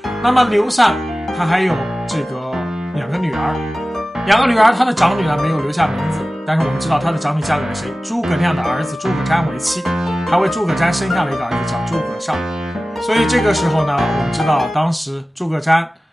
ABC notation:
X:1
M:2/4
L:1/16
Q:1/4=73
K:Eb
V:1 name="Grand piano"
[Aa]4 [Gg] [Ff] [Gg] [Aa]- | [Aa]2 [cc']4- [cc'] [Bb] | [Bb] [Gg] [Bb] [dd']2 [cc']3 | [cc'] [Bb] [dd'] [cc']2 [Bb]3 |
[cc']4 z4 | z2 [dd']4- [dd'] [cc'] | [cc'] [=A=a] [cc'] [ee']3 [ff'] [dd'] | z2 [cc']4- [cc'] [Bb] |
[Bb] [Gg] [Bb] [dd'] [Gg] [Ff] [Gg] [Aa] |]
V:2 name="Grand piano" clef=bass
[A,,,A,,]2 [A,CE]2 [E,,E,]2 [A,CE]2 | [B,,,B,,]2 [A,B,D]2 [F,,F,]2 [A,B,D]2 | [E,,E,]2 [G,B,E]2 [B,,,B,,]2 [G,B,E]2 | [C,,C,]2 [G,CE]2 [G,,,G,,]2 [G,CE]2 |
[C,,C,]2 [G,CE]2 [G,,,G,,]2 [G,CE]2 | [F,,F,]2 [=A,CE]2 [C,,C,]2 [A,CE]2 | [F,,F,]2 [=A,CE]2 [C,,C,]2 [A,CE]2 | [B,,,B,,]2 [A,B,D]2 [F,,F,]2 [A,B,D]2 |
[E,,E,]2 [G,B,E]2 [B,,,B,,]2 [G,B,E]2 |]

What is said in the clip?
那么刘禅他还有这个两个女儿，两个女儿，他的长女呢没有留下名字，但是我们知道他的长女嫁给了谁？诸葛亮的儿子诸葛瞻为妻。还为诸葛瞻生下了一个儿子，叫诸葛尚。所以这个时候呢，我们知道当时诸葛瞻